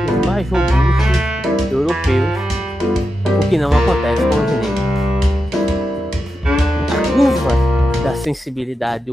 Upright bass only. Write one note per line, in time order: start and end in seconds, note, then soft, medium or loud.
0.00 0.22 A1 medium
0.23 0.67 B1 medium
0.68 1.13 C2 medium
1.13 1.58 D2 medium
1.59 2.03 E2 medium
2.04 2.49 G2 medium
2.50 2.94 F2 medium
2.95 3.40 G2 medium
3.41 3.85 C2 medium
3.85 4.30 D2 medium
4.31 4.76 A#1 medium
4.77 5.21 C2 medium
5.22 5.50 D2 medium
5.67 6.12 E2 medium
6.13 6.57 F2 medium
6.58 7.03 D#2 loud
7.03 7.48 D2 medium
7.48 7.93 C2 medium
7.94 8.23 A#1 medium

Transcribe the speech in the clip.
os mais robustos europeus, o que não acontece com os negros. A curva da sensibilidade